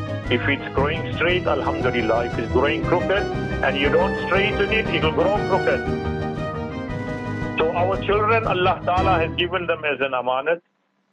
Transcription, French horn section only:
0.11 0.18 C#4 medium
0.27 0.43 B3 medium
0.44 0.61 A#3 medium
0.62 0.78 G#3 medium
0.77 0.94 G3 loud
0.94 1.11 B3 loud
1.13 1.30 D#4 loud
1.28 1.80 E4 loud
1.80 2.17 F#4 loud
2.32 2.82 E4 loud
2.83 3.00 C4 loud
3.00 3.08 D#4 loud
3.16 3.33 F#4 loud
3.33 3.84 G4 loud
3.86 4.35 A4 loud
4.34 4.84 G4 loud
4.85 5.02 G3 loud
5.02 5.19 A#3 loud
5.18 5.36 D#4 loud
5.36 5.85 F#4 loud
5.85 6.37 G4 loud
6.37 6.54 D#4 loud
6.54 6.71 A#3 loud
6.70 6.88 C4 loud
6.90 8.46 B3 loud
8.98 9.13 E4 loud

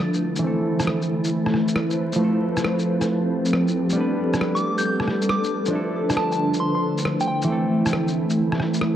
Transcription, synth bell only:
4.55 4.74 D6 medium
4.78 4.82 G6 medium
4.85 4.94 G6 medium
5.29 5.53 D6 medium
6.17 6.26 A5 medium
6.32 6.37 A5 medium
6.60 6.70 C6 medium
6.75 6.80 C6 medium
7.21 7.25 G5 medium
7.28 7.37 G5 medium

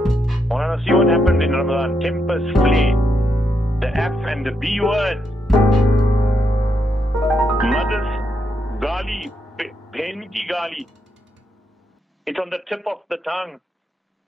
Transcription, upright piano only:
0.00 0.20 G#4 soft
0.88 2.55 G#3 soft
0.88 2.55 C4 soft
0.88 2.56 C#4 soft
0.88 2.56 F4 soft
2.55 5.49 G3 soft
2.55 5.50 B3 soft
2.55 5.50 C#4 soft
2.60 5.52 F#4 soft
3.97 5.20 G4 soft
4.82 5.93 A4 soft
5.53 9.19 G#2 medium
5.53 9.19 G#3 soft
5.53 9.19 A#3 soft
5.53 9.21 C4 soft
5.53 9.21 G4 medium
7.14 10.76 A#4 soft
7.22 10.84 D#5 soft
7.30 10.92 G5 soft
7.39 11.00 A#5 soft
7.49 11.11 D#6 soft
7.60 11.22 G6 soft
7.72 11.33 A#6 soft

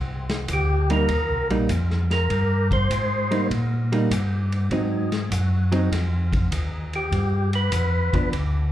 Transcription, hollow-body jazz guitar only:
0.90 1.08 G3 medium
0.90 1.08 A#3 medium
0.90 1.08 D#4 medium
1.51 1.68 G3 medium
1.51 1.68 A#3 medium
1.51 1.69 D#4 medium
3.31 3.49 G3 medium
3.31 3.49 A#3 medium
3.31 3.49 D#4 medium
3.92 4.09 G3 medium
3.92 4.10 A#3 medium
3.92 4.10 D#4 medium
4.72 5.08 F#3 medium
4.72 5.09 C4 medium
4.72 5.09 D#4 medium
5.72 5.90 F#3 medium
5.72 5.90 C4 medium
5.72 5.90 D#4 medium
8.14 8.31 F3 medium
8.14 8.32 B3 medium
8.14 8.32 D4 medium

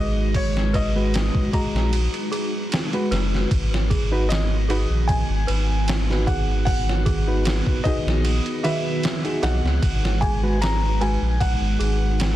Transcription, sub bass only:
0.00 1.30 G#1 loud
1.74 2.08 A#1 medium
3.11 3.46 F#1 medium
3.51 4.86 G#1 loud
4.90 5.24 A#1 medium
5.29 5.45 G#1 loud
5.48 7.62 G#1 loud
8.06 8.40 A#1 medium
9.43 9.61 B1 loud
9.64 9.80 C#2 medium
9.83 11.17 G#1 loud
11.21 11.56 A#1 medium
11.61 11.77 G#1 medium
11.80 12.35 G#1 medium

